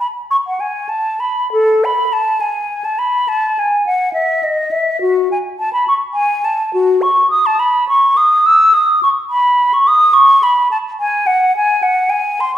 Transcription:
0.00 B5
0.31 C#6
0.47 F#5
0.60 G#5
0.89 A5
1.20 B5
1.52 A4
1.84 B5
2.13 A5
2.41 G#5
2.85 A5
2.99 B5
3.28 A5
3.59 G#5
3.87 F#5
4.13 E5
4.43 D#5
4.71 E5
5.01 F#4
5.32 G#5
5.59 A5
5.73 B5
5.88 C#6
6.14 G#5
6.45 A5
6.74 F#4
7.02 C#6
7.30 D#6
7.46 A5
7.59 B5
7.89 C#6
8.17 D#6
8.46 E6
8.74 D#6
9.03 C#6
9.30 B5
9.74 C#6
9.88 D#6
10.14 C#6
10.43 B5
10.71 A5
11.00 G#5
11.27 F#5
11.56 G#5
11.83 F#5
12.10 G#5
12.40 C6

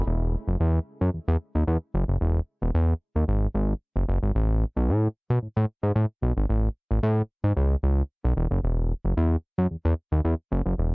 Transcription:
0.07 E1
0.48 F#1
0.60 E2
1.01 F#2
1.14 E2
1.28 E2
1.55 D#2
1.67 E2
1.94 F#1
2.08 F#1
2.21 E1
2.62 E1
2.75 E2
3.16 D#2
3.28 G#1
3.54 G#1
3.96 F#1
4.08 F#1
4.23 G#1
4.35 A1
4.76 B1
4.89 A2
5.30 B2
5.42 A2
5.57 A2
5.83 G#2
5.96 A2
6.22 B1
6.37 G#1
6.49 A1
6.91 A1
7.03 A2
7.44 G#2
7.57 C#2
7.83 C#2
8.24 B1
8.37 E1
8.51 F#1
8.64 E1
9.05 F#1
9.17 E2
9.58 F#2
9.71 E2
9.85 E2
10.12 D#2
10.25 E2
10.52 F#1
10.66 F#1
10.78 E1

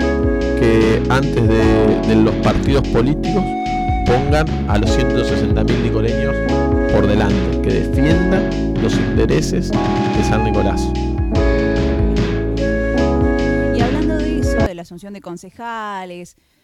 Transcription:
Already playing: B3 C#5
0.00 C#2 C#4 E4 G#4, open hi-hat
0.23 C#5, kick
0.41 B1, open hi-hat
0.81 snare, open hi-hat
1.05 closed hi-hat
1.22 G#1, open hi-hat
1.45 C#5, kick
1.59 F#1 A3 C#4 E4, kick, open hi-hat
1.65 F#4
1.88 snare
2.03 A1, open hi-hat
2.26 F#1, snare
2.43 snare, open hi-hat
2.67 kick
2.84 open hi-hat
3.24 F#1 F#5, open hi-hat
3.66 E1, open hi-hat
3.88 kick
4.06 snare, open hi-hat
4.29 kick
4.46 C#2, snare, open hi-hat
4.69 kick
4.84 A1 A3 C#4 E4 C#5, kick, open hi-hat
4.90 G#4
5.10 closed hi-hat
5.27 C#2, snare, open hi-hat
5.50 A1, kick
5.68 snare, open hi-hat
6.08 C#5, open hi-hat
6.46 C#2 B3 C#4 E4, open hi-hat
6.52 G#4
6.72 C#5, kick
6.89 B1, open hi-hat
7.29 snare, open hi-hat
7.52 closed hi-hat
7.70 G#1, open hi-hat
7.93 C#5, kick
8.08 F#1 A3 C#4 E4, kick, open hi-hat
8.14 F#4
8.36 snare
8.51 A1, open hi-hat
8.74 F#1, snare
8.91 snare, open hi-hat
9.15 kick
9.32 open hi-hat
9.70 E1 G#3 D4 E4, open hi-hat
9.74 F#4 G#5, snare
9.84 snare, open hi-hat
9.96 snare, open hi-hat
10.04 snare, open hi-hat
10.13 B1, snare, open hi-hat
10.54 open hi-hat
10.95 open hi-hat
11.18 kick
11.32 A1 A3 C#4, kick, open hi-hat, crash
11.36 E4 G#4 C#5, impact
11.59 closed hi-hat
11.76 C#2, snare, open hi-hat
11.99 A1, kick
12.16 snare, open hi-hat
12.57 C#5, open hi-hat
12.94 B3 C#4 E4, open hi-hat
12.99 C#2 G#4
13.21 C#5, kick
13.39 G#1, open hi-hat
13.79 snare, open hi-hat
14.02 closed hi-hat
14.19 open hi-hat
14.42 C#5, kick
14.58 F#1 A3 C#4, kick, open hi-hat
14.62 E4

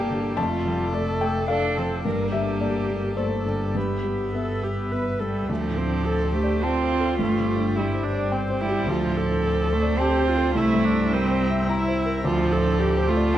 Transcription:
Already playing: G1 G2 D3 A#3 G4 A4 D5 G5 A5
0.10 D3
0.37 F1 F2 A3 F4 A5
0.65 F3 G3
0.92 A3 A4 D5
1.21 A3 G5
1.48 A3 D4 A4 D5 F5
1.77 F3 C4
2.04 G1 G2 A#3 A#4
2.32 D3 G4 E5
2.60 A#3 A4 D5
2.89 A#3
3.17 A3 A#3 A4 C5 D5
3.46 D3 G3
3.75 G2 B3 G4 B4 E5
4.04 G3
4.34 B3 A4 B4 E5
4.62 B3 G4
4.92 B3 B4 E5
5.20 G3 A4
5.49 D2 F3 A3 C4 A4 D5
5.69 A2
5.77 C4
5.87 D4
6.05 A4
6.25 C5
6.34 A3 G4
6.43 D5
6.63 C4 F4 A5
6.81 C5
7.00 A4
7.19 G1 G2 A3 G4
7.38 D3
7.57 D4
7.76 G3 E4 G4
7.95 C5
8.04 D4
8.13 D5
8.32 C4 G5
8.50 C5
8.60 G3 E4
8.69 G4
8.87 D2 F3 F4 A4
9.06 A2
9.17 A4
9.25 D4
9.43 A4
9.63 C5
9.72 A3
9.82 D5
9.98 C4 G4 A5
10.19 C5
10.28 F4
10.37 A4
10.55 C2 A3 C4 E4 E5 A#5
10.74 G2
10.85 D4
10.93 E4
11.12 G3 C4 A#4
11.31 C5
11.50 E5
11.69 E4 A#5
11.88 C5
12.06 A#4
12.23 D2 F3 F4 A4 D5
12.43 A2
12.52 A4
12.61 D4
12.79 G4 A4
12.97 C5
13.07 A3 F4
13.16 D5

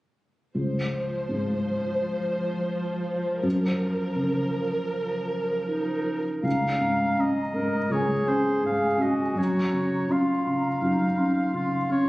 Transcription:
0.55 C#2 F3 C5
1.29 G#2
3.43 F#2 A#4
4.16 C#3
5.65 D#4
6.43 C#2 C#4 F5 A#5
6.81 G#2
7.17 C#4 D#5
7.54 G#2 A#4
7.90 C#2 G#4 C#5 G#5
8.28 C#4 C5
8.63 G#2 F5
8.98 C#4 F#4
9.02 D#5
9.35 F#2 C#5
9.40 A#5
9.73 C#3
10.09 C#4 F4 F5 C6
10.46 C#3 A#5
10.81 F#2 D#4 A#5
11.17 C#4 C6
11.54 C#3 F4 F5
11.90 C#4 C#5

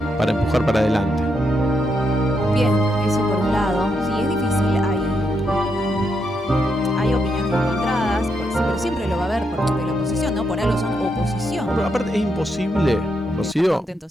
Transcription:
Already playing: D#2 D#3 A#3 D4 A#4 F5 F6
0.04 A#3 D4 A#4 F5
0.30 D#2 D#3 D4 F4 D5
0.56 A#3 D4 A#4 F5
0.82 D#2 D#3 D4 F4 D5
1.07 A#3 D4 A#4 F5
1.33 C2 C3 G3 A#3 D#4 C5 D#5 D#6
1.59 D#3 C4 A#4 C5 G5
1.86 C2 C3 G3 D#4 C5 D#5
2.12 D#3 C4 A#4 C5
2.37 G#1 G#2 G#3 D#4 G#4 C5 D#5 C6
2.64 D#3 C4 G#4 C5
2.89 G#1 G#2 G#3 D#4 C5 D#5
3.16 D#3 C4 G#4 C5
3.41 G1 G2 G3 A#3 D#4 G4 A#4 D#5 A#5
3.67 G3 G4 A#4 G5
3.92 G1 G2 G3 A#3 D#4 G4 D#5 G5
4.19 G3 G4 A#4 G5
4.44 G1 G2 A#3 D#4 G4 D#5
4.70 G3 G4 A#4 G5
4.95 G1 G2 A#3 D#4 G4 D#5
5.22 G3 G4 A#4 G5
5.47 G1 G2 G3 F4 G4 D5 B5 D6
5.73 G3 F4 G4 D5
5.98 G1 G2 G3 F4 G4 D5
6.23 G3 F4 G4 D5 D6
6.48 C2 C3 G3 D#4 G4 C5 C6 D#6
6.75 G3 D#4 G4 C5
7.00 C2 C3 G3 D#4 G4 C5
7.25 G3 D#4 G4 C5 D#6
7.51 C2 C3 F3 A3 D#4 F4 A4 C5 D6 F6
7.77 A3 D#4 F4 C5
8.03 C2 C3 A3 D#4 F4 C5
8.29 A3 D#4 F4 C5 C6
8.53 D2 D3 F3 A#3 D4 F4 A#4 A#5 F6
8.80 A#3 D4 F4 A#4
9.06 D2 D3 G#3 A#3 D4 F4 A#4
9.32 A#3 D4 F4 A#4 G#5
9.57 C2 C3 G3 D#4 C5 D#6
9.84 G3 D#4 C5 D#5
10.09 C2 C3 G3 D#4 C5
10.35 G3 D#4 C5
10.61 A#1 A#2 G#3 D4 F4 C5 G5 F6
10.88 G#3 D4 F4 C5
11.14 A#1 A#2 G#3 D4 F4 C5
11.40 G#3 D4 F4 C5 F5
11.67 D#2 D#3 G3 D#4 G4 A#4 F5 D#6
11.95 G3 D#4 G4 A#4
12.20 D#2 D#3 G3 D#4 G4 A#4 D#5
12.48 G3 D#4 G4 A#4
12.74 D#2 D#3 G3 D#4 G4 A#4 D#6
13.02 G3 D#4 G4 A#4
13.28 D#2 D#3 G3 D#4 G4 A#4

